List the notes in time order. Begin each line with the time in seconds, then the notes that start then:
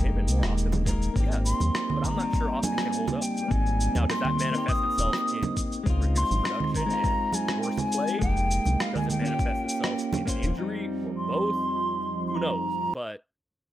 Already playing: G#3 A#3 D#4 G4
0.00 F1
0.28 C2, cabasa
0.43 D#1, cross-stick, cabasa
0.58 cabasa
0.72 high conga, low conga, cabasa
0.85 G#3 A#3 D#4 A#4, kick, cabasa
1.02 cabasa
1.14 G#1 A#3 C4, kick, cabasa
1.18 D#4 G4
1.31 cabasa
1.46 C6, cabasa
1.60 D#2, high conga, cabasa
1.75 cross-stick, cabasa
1.90 low conga
2.04 A#5, kick, cabasa
2.16 A#3 C4, cabasa
2.21 G3 D#4
2.33 kick, cabasa
2.63 G#5, high conga, cabasa
2.78 cross-stick, cabasa
2.93 cabasa
3.08 low conga, cabasa
3.22 G5, cabasa
3.37 cabasa
3.48 G#1 A#3 C4 G#5, kick, cabasa
3.53 G3 D#4
3.66 cabasa
3.81 cabasa
3.95 D#2, high conga, cabasa
4.10 C6, cross-stick, cabasa
4.25 low conga
4.39 cabasa
4.51 A#3 C4, cabasa
4.56 D#4 G4
4.69 D#6, kick, cabasa
4.98 D#1, cabasa
5.13 cross-stick, cabasa
5.28 cabasa
5.43 high conga, low conga, cabasa
5.57 kick, cabasa
5.72 cabasa
5.84 C#2 G#3 C4, kick, cabasa
5.88 D#4 F4
6.02 cabasa
6.16 C6, cabasa
6.31 G#1, high conga, cabasa
6.45 cross-stick, cabasa
6.60 low conga
6.75 A#5, kick, cabasa
6.86 G#3 C4, cabasa
6.91 D#4 F4
7.04 kick, cabasa
7.32 G#5, high conga, cabasa
7.48 cross-stick, cabasa
7.63 G5, cabasa
7.77 G#5, low conga, cabasa
7.92 cabasa
8.07 cabasa
8.19 F1 G#3 A#3 G5, kick, cabasa
8.23 D#4 G4
8.37 cabasa
8.51 cabasa
8.65 C2, high conga, cabasa
8.80 F5, cross-stick, cabasa
8.96 G#5, low conga, cabasa
9.10 G5, low conga, cabasa
9.22 A#3 C#4, cabasa
9.26 F4 G4
9.39 kick, cabasa
9.69 cabasa
9.84 cross-stick, cabasa
9.98 cabasa
10.13 high conga, low conga, cabasa
10.26 A#3 C#4 F4 C5, kick, cabasa
10.43 D#1, cabasa
10.54 F2 F3 C4 D#4
10.58 G3 D#4
11.17 C6
12.28 C6
12.35 A#5